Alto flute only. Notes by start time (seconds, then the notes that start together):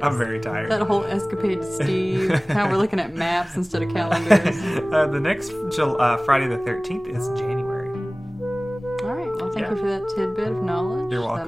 0.03 A4
3.71 E4
4.63 G4
5.48 A4
6.32 F#4
7.16 G4
8.40 B4
8.82 B4
9.25 A4
9.65 G4
10.04 A4
10.47 F#4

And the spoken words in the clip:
I'm very tired. That whole escapade to Steve. now we're looking at maps instead of calendars. uh, the next uh, Friday the thirteenth is January. All right. Well, thank Yeah. you for that tidbit of knowledge You're welcome.